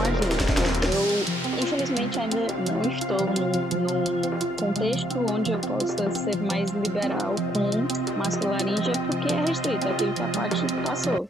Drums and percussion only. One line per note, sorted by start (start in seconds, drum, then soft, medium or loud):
0.05 snare soft
0.05 closed hi-hat medium
0.22 snare loud
0.22 closed hi-hat medium
0.22 closed hi-hat loud
0.31 snare loud
0.31 closed hi-hat medium
0.40 kick medium
0.40 snare loud
0.40 snare medium
0.40 closed hi-hat medium
0.48 kick loud
0.48 snare medium
0.48 closed hi-hat soft
0.57 snare loud
0.57 snare medium
0.57 closed hi-hat medium
0.57 closed hi-hat loud
0.66 snare medium
0.66 closed hi-hat soft
0.74 closed hi-hat medium
0.83 snare medium
0.92 closed hi-hat medium
0.92 crash medium
1.09 closed hi-hat medium
1.27 closed hi-hat medium
1.36 closed hi-hat soft
1.44 closed hi-hat medium
1.53 snare soft
1.62 closed hi-hat medium
1.79 closed hi-hat medium
1.97 closed hi-hat medium
2.14 closed hi-hat medium
2.31 closed hi-hat medium
2.49 snare soft
2.49 closed hi-hat medium
2.66 closed hi-hat medium
2.75 snare medium
2.84 closed hi-hat medium
3.01 closed hi-hat medium
3.10 snare soft
3.19 closed hi-hat medium
3.27 snare soft
3.36 closed hi-hat medium
3.45 closed hi-hat soft
3.54 closed hi-hat medium
3.71 closed hi-hat medium
3.88 closed hi-hat medium
4.06 closed hi-hat medium
4.15 closed hi-hat soft
4.23 closed hi-hat medium
4.32 snare soft
4.41 closed hi-hat medium
4.58 closed hi-hat medium
4.76 closed hi-hat medium
4.93 closed hi-hat medium
5.11 closed hi-hat medium
5.28 snare soft
5.28 closed hi-hat medium
5.45 closed hi-hat medium
5.54 snare medium
5.63 closed hi-hat medium
5.80 closed hi-hat medium
5.89 snare soft
5.98 closed hi-hat medium
6.06 snare soft
6.15 closed hi-hat medium
6.24 closed hi-hat soft
6.33 closed hi-hat medium
6.50 closed hi-hat medium
6.67 closed hi-hat medium
6.85 closed hi-hat medium
6.94 closed hi-hat soft
7.02 closed hi-hat medium
7.11 snare soft
7.20 closed hi-hat medium
7.37 closed hi-hat medium
7.55 closed hi-hat medium
7.72 closed hi-hat medium
7.90 closed hi-hat medium
8.07 snare soft
8.07 closed hi-hat medium
8.24 closed hi-hat medium
8.33 snare soft
8.42 closed hi-hat medium
8.59 closed hi-hat medium
8.68 snare soft
8.77 closed hi-hat medium
8.86 snare soft
8.94 closed hi-hat medium
9.03 closed hi-hat soft
9.12 closed hi-hat medium
9.29 closed hi-hat medium
9.47 closed hi-hat medium
9.64 closed hi-hat medium
9.73 closed hi-hat soft
9.82 closed hi-hat medium
9.90 snare soft
9.99 closed hi-hat medium
10.16 closed hi-hat medium
10.34 closed hi-hat medium
10.51 snare loud
10.51 closed hi-hat medium
10.60 closed hi-hat soft
10.69 closed hi-hat medium
10.77 snare soft
10.86 closed hi-hat medium
11.04 closed hi-hat medium
11.12 snare medium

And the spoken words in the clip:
a Júlia. É, eu Infelizmente, ainda não estou num, num contexto onde eu possa ser mais liberal com máscara laríngea, porque é restrito, é aquele que a parte passou.